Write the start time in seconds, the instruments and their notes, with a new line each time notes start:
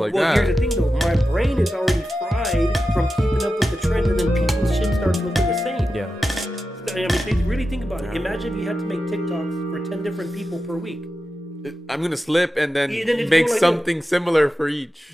0.36 fm bass F1, soft synth lead A#4, synth texture D#5, closed hi-hat
0.57 kick
0.71 closed hi-hat
0.79 fm bass A#1, soft synth lead C5
1.01 kick, cross-stick, closed hi-hat
1.04 kick
1.08 kick
1.11 fm bass A#1, kick
1.14 kick
1.17 kick
1.19 kick
1.21 soft synth lead C#5, kick
1.44 kick
1.58 fm bass F2
1.66 soft synth lead D#5, closed hi-hat
1.88 fm bass G#1, kick, cross-stick
2.10 soft synth lead F5, closed hi-hat
2.31 kick
2.45 closed hi-hat
2.47 closed hi-hat
2.49 closed hi-hat
2.51 fm bass G#1, soft synth lead D#5, closed hi-hat
2.75 soft synth lead F5, kick, cross-stick
2.88 fm bass G#1
2.97 fm bass C2
3.10 closed hi-hat
3.18 fm bass C2, soft synth lead A4, kick
3.32 fm bass C2
3.40 closed hi-hat
3.62 fm bass A#1, kick, cross-stick
3.84 fm bass F1, synth arpeggio sound F3, soft synth lead A#4, closed hi-hat
3.93 synth arpeggio sound F4, ambient pad G#4
4.05 synth arpeggio sound G#3, kick
4.19 closed hi-hat
4.27 fm bass A#1, synth arpeggio sound F3, soft synth lead C5
4.41 synth arpeggio sound F3
4.49 soft synth lead C#5, kick, cross-stick, closed hi-hat
4.62 fm bass A#1, synth arpeggio sound F3
4.71 synth arpeggio sound F4, soft synth lead D#5, ambient pad D#5
4.84 synth arpeggio sound G#3, closed hi-hat
4.92 kick
4.99 ambient pad C#5
5.06 fm bass F2, synth arpeggio sound F3
5.14 synth arpeggio sound F3, closed hi-hat
5.36 fm bass G#1, synth arpeggio sound F3, soft synth lead F5, kick, cross-stick
5.49 synth arpeggio sound F4
5.58 closed hi-hat
5.79 kick
6.23 kick, cross-stick, closed hi-hat
6.26 closed hi-hat
6.29 cross-stick, closed hi-hat
6.33 closed hi-hat
6.36 cross-stick, closed hi-hat
6.38 closed hi-hat
6.40 closed hi-hat
6.42 closed hi-hat
6.58 closed hi-hat
6.88 closed hi-hat
7.10 kick, cross-stick
7.13 cross-stick
7.16 cross-stick
7.20 cross-stick
7.31 fm bass F1, synth arpeggio sound F3, ambient pad F3, kick
7.39 ambient pad D#4
7.46 ambient pad G4
7.51 ambient pad G#4
7.58 ambient pad A#4